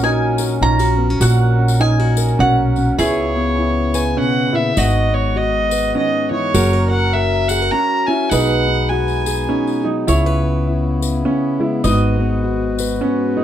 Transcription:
Already playing: upright bass A#1, steel-string acoustic guitar A#2 C#4, harmonium F#3 C#4 A#4
0.03 upright piano D#4, steel-string acoustic guitar F#4, mandolin G#5
0.38 steel-string acoustic guitar A#4, tambourine
0.61 upright bass A#1, upright piano C#4, steel-string acoustic guitar D#4, mandolin A#5
0.79 steel-string acoustic guitar F#4, tambourine
0.98 steel-string acoustic guitar B3
1.10 steel-string acoustic guitar C#4
1.20 upright bass A#1, steel-string acoustic guitar A#2, upright piano F#4, mandolin F#5, tambourine
1.59 steel-string acoustic guitar C#4
1.68 tambourine
1.80 upright piano D#4, steel-string acoustic guitar D#4, mandolin G#5
2.00 steel-string acoustic guitar F#4
2.17 steel-string acoustic guitar A#4, tambourine
2.28 tambourine
2.39 upright bass B1, upright piano C#4, steel-string acoustic guitar F#4, mandolin F#5
2.76 steel-string acoustic guitar C#4, tambourine
2.98 upright bass C#2, harmonium C#3 B3 E4, steel-string acoustic guitar C#3 B4, upright piano E4, mandolin G#4, fiddle C#5, tambourine
3.37 steel-string acoustic guitar B3
3.59 steel-string acoustic guitar E4
3.94 steel-string acoustic guitar B4, fiddle G#5, tambourine
4.17 steel-string acoustic guitar B2, upright piano C#4, fiddle F#5
4.53 steel-string acoustic guitar A#2, upright piano E4, fiddle E5
4.76 upright bass G#1, steel-string acoustic guitar G#2, harmonium G#3 F#4 B4, upright piano D#4, mandolin F#4, fiddle D#5, tambourine
5.13 steel-string acoustic guitar B3, fiddle C#5
5.36 steel-string acoustic guitar F#4, fiddle D#5
5.71 steel-string acoustic guitar B4, tambourine
5.95 steel-string acoustic guitar D#3, upright piano C#4, fiddle D#5
6.31 steel-string acoustic guitar E3, upright piano D#4, fiddle C#5
6.53 upright bass F#1, harmonium F#3 C#4 A#4, steel-string acoustic guitar F#3 G#4, upright piano F#4, mandolin A#4, tambourine
6.73 steel-string acoustic guitar A#4
6.90 steel-string acoustic guitar F#4, fiddle F#5
7.13 steel-string acoustic guitar A#4, fiddle E5
7.48 steel-string acoustic guitar G#4, fiddle F#5, tambourine
7.62 steel-string acoustic guitar A#4
7.71 upright piano C#4, steel-string acoustic guitar F#4, fiddle A#5
8.06 steel-string acoustic guitar C#4, upright piano E4, fiddle G#5
8.30 upright bass B1, steel-string acoustic guitar B2 G#4, harmonium G#3 B3 D#4, upright piano D#4, mandolin B4, fiddle F#5, tambourine
8.68 steel-string acoustic guitar D#4
8.89 steel-string acoustic guitar F#4, fiddle G#5
9.08 tambourine
9.26 steel-string acoustic guitar G#4, tambourine
9.49 upright piano C#4, steel-string acoustic guitar D#4
9.67 tambourine
9.84 steel-string acoustic guitar F#3, upright piano D#4
10.07 upright bass C#2, steel-string acoustic guitar C#3 G#4, harmonium C#3 E4, upright piano E4, mandolin C#5, tambourine
10.26 steel-string acoustic guitar B4
10.43 steel-string acoustic guitar B3
10.67 steel-string acoustic guitar E4
11.02 steel-string acoustic guitar B4, tambourine
11.25 steel-string acoustic guitar B3, upright piano C#4
11.60 steel-string acoustic guitar G#3, upright piano E4
11.84 upright bass G#1, steel-string acoustic guitar G#2 B4, harmonium G#3 F#4 B4, upright piano D#4, mandolin D#5, tambourine
12.20 steel-string acoustic guitar B3
12.44 steel-string acoustic guitar F#4
12.79 steel-string acoustic guitar B4, tambourine
13.01 steel-string acoustic guitar B3, upright piano C#4
13.37 steel-string acoustic guitar G#3, upright piano D#4

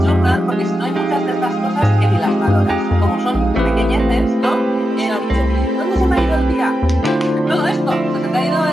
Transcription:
Already playing: analog synth bass F2, clean electric guitar G3, tine electric piano G#3 C4 D#4 F4 G4, ambient pad G#3 F5 G5 D#6
0.08 clean electric guitar F3
0.52 clean electric guitar G#3
0.95 clean electric guitar G#3 D#4 G4
1.82 analog synth bass G#2, clean electric guitar G#3
2.26 tine electric piano G#3 C4 D#4 F4 G4
2.48 analog synth bass G2
2.69 analog synth bass F2, clean electric guitar G#3 D#4 G4
2.91 analog synth bass F2
3.34 analog synth bass A#1
3.55 analog synth bass A1, tine electric piano A3 C4 E4 G4, clean electric guitar A3, ambient pad C4 A4 G5 B5
3.59 tine electric piano B4
4.00 clean electric guitar C4
4.43 clean electric guitar C4 G4 B4
5.30 analog synth bass C2, clean electric guitar C4
5.96 analog synth bass C2
6.17 analog synth bass B1, clean electric guitar C4 G4 B4
6.82 analog synth bass D#2
7.03 clean electric guitar D3, ambient pad F3 D5 E5 C6, tine electric piano A3 D4 E4 F4
7.08 tine electric piano C5
7.47 clean electric guitar F3
7.91 clean electric guitar F3 C4 E4

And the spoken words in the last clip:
journal, porque si no hay muchas de estas cosas que ni las valoras. Como son pequeñeces, ¿no? ¿Y de dónde se me ha ido el día? En todo esto. O sea, se te ha ido